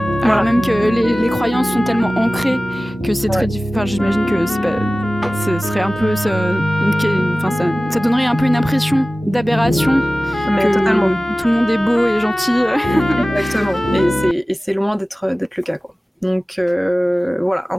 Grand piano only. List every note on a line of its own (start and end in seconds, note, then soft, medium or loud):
0.00 0.10 G#2 soft
0.00 0.10 F3 soft
0.00 0.10 A#3 soft
0.07 2.96 C#2 soft
0.31 0.70 B2 soft
0.56 0.94 F#3 soft
0.80 1.18 B3 soft
1.03 1.42 D#4 soft
1.27 1.66 B3 soft
1.53 1.91 F#3 soft
1.76 2.16 B2 soft
2.01 2.41 F#3 soft
2.26 2.65 B2 soft
2.51 2.90 F#3 soft
2.76 3.00 B2 soft
3.00 6.25 C#2 soft
3.25 3.64 G#2 soft
3.49 3.89 G#3 soft
3.74 4.14 B3 soft
3.98 4.39 C#4 soft
4.24 4.65 B3 soft
4.50 4.92 G#3 soft
4.76 5.20 G#2 soft
5.03 5.51 G#3 soft
5.32 5.83 G#2 soft
5.64 6.16 G#3 soft
5.97 6.26 G#2 soft
6.28 9.75 G#2 soft
6.59 7.07 D#3 soft
6.89 7.36 G#3 soft
7.18 7.64 A#3 soft
7.47 7.93 B3 soft
7.76 8.22 A#3 soft
8.04 8.51 G#3 soft
8.33 8.80 D#3 soft
8.62 9.09 G#3 soft
8.92 9.40 D#3 soft
9.22 9.69 G#3 soft
9.51 9.79 D#3 soft
9.64 12.82 C#2 soft
9.64 12.89 F3 soft
9.70 12.90 G#3 soft
9.70 12.91 C#4 soft
9.76 12.93 D#4 soft
12.84 13.82 C#2 soft
12.84 13.86 G3 soft
12.90 13.88 B3 soft
12.90 13.91 C#4 soft
12.96 13.94 D#4 soft
13.84 14.31 C#2 soft
13.84 14.31 G3 soft
13.90 14.31 B3 soft
13.90 14.31 C#4 soft
13.96 14.31 D#4 soft